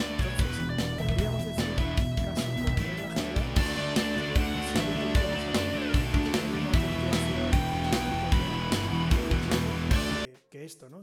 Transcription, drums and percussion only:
0.19 kick, open hi-hat
0.39 kick, open hi-hat
0.60 open hi-hat
0.78 snare, open hi-hat
0.99 open hi-hat
1.09 kick
1.19 kick, open hi-hat
1.39 open hi-hat
1.58 snare, open hi-hat
1.78 kick, open hi-hat
1.97 kick, open hi-hat
2.17 kick, open hi-hat
2.37 snare, open hi-hat
2.57 open hi-hat
2.67 kick
2.77 kick, open hi-hat
2.97 open hi-hat
3.16 snare, open hi-hat
3.36 kick, open hi-hat
3.56 kick, crash
3.96 snare, open hi-hat
4.35 kick, open hi-hat
4.66 snare
4.76 snare, open hi-hat
5.14 kick, open hi-hat
5.54 snare, open hi-hat
5.94 kick, open hi-hat
6.14 kick
6.24 snare
6.34 snare, open hi-hat
6.74 kick, open hi-hat
7.13 snare, open hi-hat
7.24 snare
7.53 kick, open hi-hat
7.83 snare
7.93 snare, open hi-hat
8.32 kick, open hi-hat
8.72 snare, open hi-hat
8.82 snare
9.11 kick, open hi-hat
9.31 kick
9.42 snare
9.52 snare, open hi-hat
9.91 kick, crash

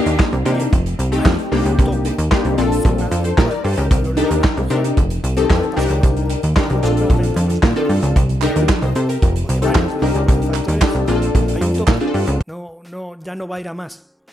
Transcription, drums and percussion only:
0.06 closed hi-hat
0.20 kick, snare, clap
0.33 closed hi-hat
0.46 closed hi-hat
0.60 closed hi-hat
0.73 kick, closed hi-hat
0.86 closed hi-hat
0.99 closed hi-hat
1.12 closed hi-hat
1.25 kick, snare, clap
1.39 closed hi-hat
1.52 open hi-hat
1.66 closed hi-hat
1.79 kick, closed hi-hat
1.92 closed hi-hat
2.05 closed hi-hat
2.18 closed hi-hat
2.32 kick, snare, clap
2.45 closed hi-hat
2.58 closed hi-hat
2.72 closed hi-hat
2.85 kick, closed hi-hat
2.98 closed hi-hat
3.12 closed hi-hat
3.24 closed hi-hat
3.38 kick, snare, clap
3.51 closed hi-hat
3.64 open hi-hat
3.77 closed hi-hat
3.91 kick, closed hi-hat
4.04 closed hi-hat
4.17 closed hi-hat
4.31 closed hi-hat
4.44 kick, snare, clap
4.57 closed hi-hat
4.70 closed hi-hat
4.84 closed hi-hat
4.97 kick, closed hi-hat
5.10 closed hi-hat
5.24 closed hi-hat
5.37 closed hi-hat
5.50 kick, snare, clap
5.63 closed hi-hat
5.77 open hi-hat
5.90 closed hi-hat
6.03 kick, closed hi-hat
6.17 closed hi-hat
6.30 closed hi-hat
6.43 closed hi-hat
6.57 kick, snare, clap
6.70 closed hi-hat
6.83 closed hi-hat
6.97 closed hi-hat
7.10 kick, closed hi-hat
7.23 closed hi-hat
7.37 closed hi-hat
7.50 closed hi-hat
7.63 kick, snare, clap
7.76 closed hi-hat
7.89 open hi-hat
8.03 closed hi-hat
8.16 kick, closed hi-hat
8.29 closed hi-hat
8.41 clap, closed hi-hat
8.56 closed hi-hat
8.69 kick, snare, clap
8.82 closed hi-hat
8.95 closed hi-hat
9.09 closed hi-hat
9.22 kick, closed hi-hat
9.36 closed hi-hat
9.49 closed hi-hat
9.62 closed hi-hat
9.75 kick, snare, clap
9.88 closed hi-hat
10.02 open hi-hat
10.15 closed hi-hat
10.28 kick, closed hi-hat
10.42 closed hi-hat
10.54 clap, closed hi-hat
10.68 closed hi-hat
10.81 kick, snare, clap
10.95 closed hi-hat
11.08 closed hi-hat
11.22 closed hi-hat
11.35 kick, closed hi-hat
11.48 closed hi-hat
11.61 closed hi-hat
11.74 closed hi-hat
11.87 kick, snare, clap
12.00 closed hi-hat
12.14 open hi-hat
12.27 closed hi-hat

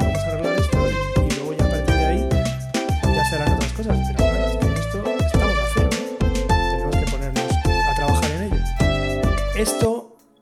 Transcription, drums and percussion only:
0.00 kick, shaker
0.15 cross-stick, closed hi-hat, shaker
0.30 shaker
0.44 high timbale, shaker
0.58 kick, shaker
0.72 kick, closed hi-hat, shaker
0.88 shaker
1.02 shaker
1.16 kick, shaker
1.30 cross-stick, snare, clap, closed hi-hat, shaker
1.45 shaker
1.59 kick, shaker
1.74 shaker
1.88 kick, closed hi-hat, shaker
2.02 shaker
2.17 shaker
2.31 kick, shaker
2.45 cross-stick, snare, closed hi-hat, shaker
2.60 shaker
2.74 snare, clap, shaker
2.89 kick, shaker
3.03 kick, closed hi-hat, shaker
3.18 shaker
3.32 shaker
3.47 kick, shaker
3.61 cross-stick, snare, clap, closed hi-hat, shaker
3.75 shaker
4.04 shaker
4.19 kick, closed hi-hat, shaker
4.33 shaker
4.48 shaker
4.62 kick, shaker
4.76 cross-stick, closed hi-hat, shaker
4.91 shaker
5.05 high timbale, shaker
5.19 kick, shaker
5.34 kick, closed hi-hat, shaker
5.49 shaker
5.63 shaker
5.77 kick, shaker
5.91 cross-stick, snare, clap, closed hi-hat, shaker
6.06 shaker
6.21 kick
6.35 snare, shaker
6.49 kick, closed hi-hat, shaker
6.63 shaker
6.79 shaker
6.93 kick, shaker
7.07 cross-stick, snare, closed hi-hat, shaker
7.22 shaker
7.36 snare, clap, shaker
7.50 kick, shaker
7.65 kick, closed hi-hat, shaker
7.80 shaker
7.94 shaker
8.08 kick, shaker
8.22 cross-stick, snare, clap, closed hi-hat, shaker
8.37 shaker
8.66 shaker
8.80 kick, closed hi-hat, shaker
8.94 shaker
9.09 shaker
9.23 kick, shaker
9.38 cross-stick, closed hi-hat, shaker
9.52 shaker
9.67 high timbale, shaker
9.81 kick, shaker

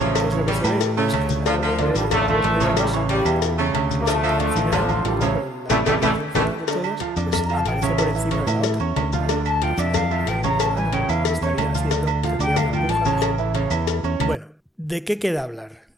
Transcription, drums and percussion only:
0.15 cowbell, high conga, low agogo, claves, maracas
0.32 high conga, maracas
0.48 cowbell, high conga, low agogo, maracas
0.64 high conga, low agogo, claves, maracas
0.81 cowbell, high conga, maracas
0.97 high conga, low agogo, maracas
1.13 cowbell, high conga, low agogo, claves, maracas
1.30 high conga, maracas
1.46 cowbell, low agogo, maracas
1.63 high conga, low agogo, claves, maracas
1.79 cowbell, high conga, maracas
1.95 high conga, low agogo, maracas
2.11 cowbell, high conga, low conga, low agogo, claves, maracas
2.28 high conga, low conga, low agogo, maracas
2.44 cowbell, high conga, low timbale, maracas
2.60 high conga, low agogo, maracas
2.77 cowbell, high conga, low agogo, claves, maracas
2.93 high conga, maracas
3.09 cowbell, high conga, low agogo, maracas
3.26 low agogo, claves, maracas
3.42 cowbell, high conga, maracas
3.58 high conga, low agogo, maracas
3.75 cowbell, high conga, low agogo, claves, maracas
3.91 high conga, maracas
4.07 cowbell, low agogo, maracas
4.24 high conga, low agogo, claves, maracas
4.40 cowbell, high conga, maracas
4.56 low agogo, maracas
4.72 cowbell, high conga, low conga, low agogo, claves, maracas
4.89 high conga, low conga, low agogo, maracas
5.05 cowbell, high conga, low timbale, maracas
5.21 high conga, low agogo, maracas
5.70 cowbell, high conga, high timbale, claves, maracas
5.86 cowbell, high conga, high timbale, claves, maracas
6.02 cowbell, high conga, high timbale, claves, maracas
6.35 cowbell, high conga, high timbale, claves, maracas
6.68 cowbell, high conga, low agogo, maracas
6.84 high conga, low agogo, claves, maracas
7.00 cowbell, high conga, maracas
7.16 high conga, low agogo, maracas
7.32 cowbell, high conga, low conga, low agogo, claves, maracas
7.49 high conga, low agogo, maracas
7.65 cowbell, high conga, maracas
7.82 high conga, low agogo, maracas
7.98 cowbell, high conga, low agogo, claves, maracas
8.15 high conga, maracas
8.31 cowbell, high conga, low agogo, maracas
8.47 high conga, low agogo, claves, maracas
8.63 cowbell, high conga, maracas
8.80 high conga, low agogo, maracas
8.96 cowbell, high conga, low timbale, low agogo, claves, maracas
9.12 high conga, maracas
9.29 cowbell, low agogo, maracas
9.45 low agogo, claves, maracas
9.61 cowbell, high conga, maracas
9.78 high conga, low agogo, maracas
9.94 cowbell, high conga, low conga, low agogo, claves, maracas
10.11 high conga, low agogo, maracas
10.27 cowbell, high conga, maracas
10.44 high conga, low agogo, maracas
10.60 cowbell, high conga, low agogo, claves, maracas
10.76 high conga, maracas
10.93 cowbell, high conga, low agogo, maracas
11.09 low agogo, claves, maracas
11.25 cowbell, high conga, maracas
11.42 high conga, low agogo, maracas
11.58 cowbell, high conga, low timbale, low agogo, claves, maracas
11.74 high conga, maracas
11.91 cowbell, low agogo, maracas
12.07 high conga, low agogo, claves, maracas
12.23 cowbell, high conga, maracas
12.40 low agogo, maracas
12.56 cowbell, high conga, low conga, low agogo, claves, maracas
12.73 high conga, low conga, low agogo, maracas
12.89 cowbell, high conga, low timbale, maracas
13.05 high conga, low agogo, maracas
13.22 cowbell, high conga, low agogo, claves, maracas
13.38 high conga, maracas
13.54 cowbell, high conga, low agogo, maracas
13.71 low agogo, claves, maracas
13.87 cowbell, maracas
14.04 high conga, low agogo, maracas
14.20 cowbell, high conga, low timbale, low agogo, claves, maracas

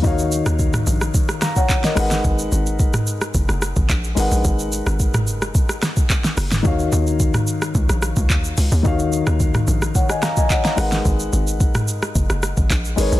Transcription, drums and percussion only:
0.04 kick, shaker
0.19 shaker
0.32 shaker
0.46 cross-stick, shaker
0.59 kick, shaker
0.74 cross-stick, mid tom, shaker
0.87 shaker
1.01 cross-stick, shaker
1.14 kick, shaker
1.29 cross-stick, shaker
1.42 cross-stick, snare, shaker
1.56 kick, shaker
1.69 kick, clap, shaker
1.84 snare, shaker
1.97 cross-stick, open hi-hat, shaker
2.11 snare, shaker
2.24 kick, shaker
2.39 shaker
2.52 shaker
2.66 shaker
2.79 kick, shaker
2.94 cross-stick, mid tom, shaker
3.07 shaker
3.21 cross-stick, shaker
3.34 kick, shaker
3.49 cross-stick, shaker
3.62 cross-stick, shaker
3.76 kick, shaker
3.89 kick, clap, shaker
4.04 shaker
4.17 open hi-hat, shaker
4.31 shaker
4.45 kick, shaker
4.59 shaker
4.72 shaker
4.87 cross-stick, shaker
5.00 kick, shaker
5.14 cross-stick, mid tom, shaker
5.27 shaker
5.42 cross-stick, shaker
5.55 kick, shaker
5.69 cross-stick, shaker
5.82 cross-stick, snare, shaker
5.97 kick, shaker
6.10 kick, clap, shaker
6.24 snare, shaker
6.37 cross-stick, open hi-hat, shaker
6.51 snare, mid tom, shaker
6.65 kick, shaker
6.79 shaker
6.92 shaker
7.07 shaker
7.20 kick, shaker
7.34 cross-stick, mid tom, shaker
7.47 shaker
7.62 cross-stick, shaker
7.75 kick, shaker
7.89 cross-stick, shaker
8.02 cross-stick, shaker
8.16 kick, shaker
8.30 kick, clap, shaker
8.44 shaker
8.58 open hi-hat, shaker
8.72 shaker
8.85 kick, shaker
8.99 shaker
9.12 shaker
9.27 cross-stick, shaker
9.40 kick, shaker
9.54 cross-stick, mid tom, shaker
9.67 shaker
9.82 cross-stick, shaker
9.95 kick, shaker
10.10 cross-stick, shaker
10.23 cross-stick, snare, shaker
10.37 kick, shaker
10.50 kick, clap, shaker
10.65 snare, shaker
10.78 cross-stick, open hi-hat, shaker
10.92 snare, shaker
11.05 kick, shaker
11.20 shaker
11.33 shaker
11.47 shaker
11.60 kick, shaker
11.75 cross-stick, mid tom, shaker
11.88 shaker
12.02 cross-stick, shaker
12.15 kick, shaker
12.30 cross-stick, shaker
12.43 cross-stick, shaker
12.57 kick, shaker
12.70 kick, clap, shaker
12.85 shaker
12.98 open hi-hat, shaker
13.12 shaker

